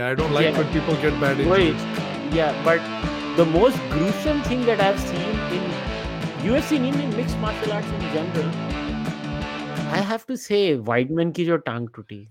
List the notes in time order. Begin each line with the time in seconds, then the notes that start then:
0.17 A2 E3 A3 E4 A4 C#5, kick, ride
0.21 snare
0.36 E4 A4 C#5, ride
0.53 E4 A4 C#5, snare, clap, ride
0.71 G2 D3 G3 D4 G4, kick, ride
0.76 D5
0.90 snare, ride
1.07 D3 A3 D4 A4 D5, kick, ride
1.25 snare, clap, ride
1.42 A2 E3 A3 E4 A4 C#5, kick, ride
1.61 kick, snare, ride
1.78 E4 A4 C#5, ride
1.94 G2 D3 G3 E4 A4 C#5, snare, clap, ride
2.12 A2 E3 E4 A4 C#5, ride
2.31 A2 E3 A3 E4 A4 C#5, kick, snare, ride
2.49 E4 A4 C#5, ride
2.64 A3 E4 A4 C#5, snare, clap, ride
2.82 E4 A4 E5, ride
3.00 D3 A3 D4 A4 D5, kick, crash
3.04 snare
3.20 D4 A4 D5, ride
3.37 D4 A4 D5, snare, clap, ride
3.55 C3 G3 C4 G4 C5, kick, ride
3.74 snare, ride
3.90 G3 D4 G4 D5, kick, ride
4.08 snare, clap, ride
4.26 D3 A3 D4 A4 D5, kick, ride
4.45 kick, snare, ride
4.62 D4 A4 D5, clap, ride
4.79 C3 G3 C4 D4 A4 D5, snare, clap, ride
4.95 C3 D4 A4 D5, kick, ride
5.00 G3 C4
5.14 F3 C4 D4 F4 A4 D5, snare, ride
5.33 D3 A3 D4 A4 D5, kick, ride
5.48 D4 A4 B4, clap
5.52 snare
5.67 C3 G3 C4 D4 A4 C#5, snare
5.85 A2 E3 A3 E4 A4 C#5, kick, crash
6.03 A2 E3 E4 A4 C#5, kick, ride
6.21 A2 E3 E4 A4 B4, snare, clap, ride
6.38 A2 E3 E4 A4 C#5, ride
6.49 kick
6.55 A2 E3 A3 E4 A4 C#5, kick, ride
6.72 A2 E4 A4 C#5
6.76 E3, ride
6.90 A2 E3 E4 A4 C#5, clap, ride
6.94 snare
7.09 A2 E3 E4 A4 C#5, ride
7.29 A2 E3 E4 A4 C#5, kick, ride
7.46 A2 E3 A3 E4 A4 C#5, kick, ride
7.64 A2 E3 E4 A4 C#5, snare, clap, ride
7.82 A2 E3 E4 A4 C#5, ride
7.91 kick
7.98 A2 E3 A3 E4 A4 C#5, kick, ride
8.17 A2 E3 E4 A4 C#5, ride
8.35 A2 E3 E4 A4 B4, snare, clap, ride
8.52 A2 E3 E4, ride
8.56 A4 C#5
8.69 D3 A3 D4 F#4 A4, kick, ride
8.75 D5
8.88 D3 A3, kick, ride
8.92 F#4 A4 D5
9.05 D3 A3 F#4 A4, snare, clap, ride
9.10 D5
9.24 D3 A3 F#4 A4 D5, ride
9.33 kick
9.40 D3 A3 D4 F#4 A4 D5, kick, ride
9.59 D3 A3 F#4 A4 D5, ride
9.76 D3 A3 F#4 A4 D5, snare, clap, ride
9.94 D3 A3 F#4 A4 D5, ride